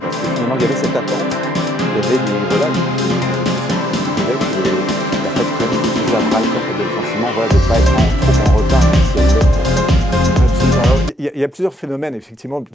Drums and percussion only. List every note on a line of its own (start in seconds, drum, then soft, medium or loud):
0.12 open hi-hat loud
0.24 snare soft
0.24 closed hi-hat medium
0.36 closed hi-hat medium
0.60 snare soft
0.60 open hi-hat medium
0.72 closed hi-hat medium
0.84 snare medium
0.84 closed hi-hat medium
1.08 open hi-hat loud
1.20 closed hi-hat medium
1.31 closed hi-hat medium
1.43 closed hi-hat soft
1.55 snare medium
1.55 open hi-hat loud
1.67 closed hi-hat medium
1.79 snare medium
1.79 closed hi-hat medium
2.03 open hi-hat loud
2.15 closed hi-hat medium
2.27 closed hi-hat medium
2.50 snare medium
2.50 open hi-hat loud
2.62 closed hi-hat medium
2.74 snare medium
2.74 closed hi-hat medium
2.98 open hi-hat loud
3.10 snare medium
3.10 closed hi-hat medium
3.22 closed hi-hat medium
3.34 closed hi-hat soft
3.46 snare medium
3.46 open hi-hat loud
3.58 closed hi-hat medium
3.70 snare medium
3.70 closed hi-hat medium
3.93 snare medium
3.93 open hi-hat loud
4.05 closed hi-hat medium
4.17 snare medium
4.17 closed hi-hat medium
4.41 snare medium
4.41 open hi-hat loud
4.53 closed hi-hat medium
4.65 snare medium
4.65 closed hi-hat medium
4.89 snare medium
4.89 open hi-hat loud
5.00 closed hi-hat medium
5.12 snare medium
5.12 closed hi-hat medium
5.24 closed hi-hat soft
5.36 snare medium
5.36 open hi-hat loud
5.48 closed hi-hat medium
5.60 snare medium
5.60 closed hi-hat medium
5.72 snare medium
5.84 snare medium
5.84 open hi-hat loud
5.96 snare medium
5.96 closed hi-hat medium
6.08 snare medium
6.08 closed hi-hat medium
6.19 snare medium
6.31 snare loud
6.31 open hi-hat loud
6.43 snare medium
6.43 closed hi-hat medium
7.50 kick loud
7.50 closed hi-hat medium
7.50 crash loud
7.50 shaker medium
7.62 closed hi-hat soft
7.62 shaker soft
7.74 open hi-hat loud
7.86 closed hi-hat medium
7.86 shaker medium
7.98 kick loud
7.98 snare loud
7.98 closed hi-hat medium
7.98 shaker medium
8.10 closed hi-hat soft
8.10 shaker soft
8.22 open hi-hat medium
8.34 closed hi-hat medium
8.34 shaker medium
8.46 kick loud
8.46 closed hi-hat medium
8.46 shaker medium
8.58 closed hi-hat soft
8.58 shaker soft
8.69 open hi-hat loud
8.81 snare soft
8.81 closed hi-hat medium
8.81 shaker medium
8.93 kick loud
8.93 snare loud
8.93 closed hi-hat medium
8.93 shaker medium
9.05 closed hi-hat soft
9.05 shaker soft
9.17 open hi-hat medium
9.29 closed hi-hat medium
9.29 shaker medium
9.41 kick loud
9.41 closed hi-hat medium
9.41 shaker medium
9.53 closed hi-hat soft
9.53 shaker soft
9.65 open hi-hat loud
9.77 closed hi-hat medium
9.77 shaker medium
9.89 kick loud
9.89 snare loud
9.89 closed hi-hat medium
9.89 shaker medium
10.00 closed hi-hat soft
10.00 shaker soft
10.12 open hi-hat loud
10.24 closed hi-hat medium
10.24 shaker medium
10.36 kick loud
10.36 closed hi-hat medium
10.36 shaker medium
10.48 closed hi-hat soft
10.48 shaker soft
10.60 open hi-hat loud
10.72 closed hi-hat medium
10.72 shaker medium
10.84 kick loud
10.84 snare loud
10.84 closed hi-hat medium
10.84 shaker medium
10.96 snare soft
10.96 closed hi-hat soft
10.96 shaker soft